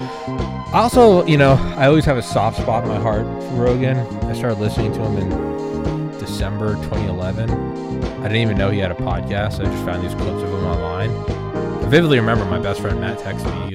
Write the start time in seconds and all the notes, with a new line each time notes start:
Already playing: E3 A#3 C4 G4 A#4 E5 G5 C6
0.11 open hi-hat
0.27 C3, closed hi-hat
0.38 C2, kick, snare, closed hi-hat
0.66 E1, open hi-hat
0.82 closed hi-hat
0.92 F1 F3 C4 D#4 G#4 D#5 F5, kick, closed hi-hat
1.21 open hi-hat
1.36 F1, closed hi-hat
1.47 F2, kick, snare, closed hi-hat
1.76 open hi-hat
1.91 C2, closed hi-hat
2.03 kick, closed hi-hat
2.30 G#1 F5, open hi-hat
2.46 closed hi-hat
2.57 G#1 D#5, kick, snare, closed hi-hat
2.73 C5
2.83 A#1 F3 A#3 C#4 G#4 C#5 A#5, open hi-hat
3.01 closed hi-hat
3.12 A#1, kick, closed hi-hat
3.40 open hi-hat
3.55 A#1, closed hi-hat
3.66 kick, snare, closed hi-hat
3.82 A#2
3.94 open hi-hat
4.10 G#2, closed hi-hat
4.21 A#2, kick, closed hi-hat
4.49 open hi-hat
4.64 A#1, closed hi-hat
4.76 C2 F3 A#3 C#4 G4, kick, snare, closed hi-hat
4.84 G#4
5.04 D2, open hi-hat
5.20 closed hi-hat
5.29 D#2 D#3 A#3 C#4 G4 D#5, kick, closed hi-hat
5.38 G#4
5.58 open hi-hat
5.73 D#2, closed hi-hat
5.84 D#3, kick, snare, closed hi-hat
6.12 open hi-hat
6.28 G#2, closed hi-hat
6.39 kick, closed hi-hat
6.67 D#2, open hi-hat
6.83 closed hi-hat
6.94 D#2, kick, snare, closed hi-hat
7.21 B1, open hi-hat
7.38 closed hi-hat
7.48 C2 E3 A#3 C4 G4 C5 E5, kick, closed hi-hat
7.75 open hi-hat
7.91 C2, closed hi-hat
8.02 kick, snare, closed hi-hat
8.17 C3
8.29 open hi-hat
8.44 A#2, closed hi-hat
8.56 C3, kick, snare
8.84 high tom
8.99 C3, high tom
9.11 C2, kick, mid tom
9.38 G1, floor tom
9.53 floor tom
9.62 G#1 D#3 G#3 C4 F4 D#5 F5 C6, kick, closed hi-hat
9.93 open hi-hat
10.08 G#1
10.18 G#2, kick, snare, closed hi-hat
10.22 G#4
10.46 open hi-hat
10.61 D#2
10.73 A#4, kick, closed hi-hat
11.00 G#1 G#4, open hi-hat
11.28 G#1 G4, kick, snare, closed hi-hat
11.54 A#1 D#3 G#3 A#3 F4 F5 A#5, open hi-hat
11.82 A#1 F4, kick, closed hi-hat
12.09 G#4, open hi-hat
12.24 A#1
12.35 kick, snare, closed hi-hat
12.51 A#2
12.63 open hi-hat
12.78 G#2
12.90 A#2, kick, closed hi-hat
13.06 snare
13.18 open hi-hat
13.32 A#1
13.44 C2, kick, snare, closed hi-hat